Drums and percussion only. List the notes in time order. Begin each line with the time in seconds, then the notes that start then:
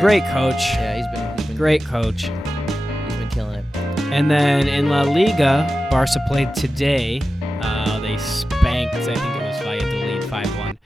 0.09 snare, ride
0.51 snare, ride
0.73 kick, ride
1.16 snare, ride
1.38 snare, ride
1.80 snare, ride
2.03 kick, ride
2.45 snare, ride
2.68 snare, ride
3.10 snare, ride
3.32 kick, ride
3.74 snare, ride
3.97 snare, ride
4.39 snare, ride
4.62 kick, ride
5.03 snare, ride
5.27 snare, ride
5.68 snare, ride
5.92 kick, ride
6.34 snare, ride
6.57 snare, ride
6.98 snare, ride
7.21 kick, snare, ride
7.63 kick, snare, ride
7.86 snare, ride
8.28 snare, ride
8.50 kick, snare, ride
8.93 snare, ride
9.15 snare, ride
9.57 snare, ride
9.80 kick, ride
10.21 snare, ride
10.44 snare, ride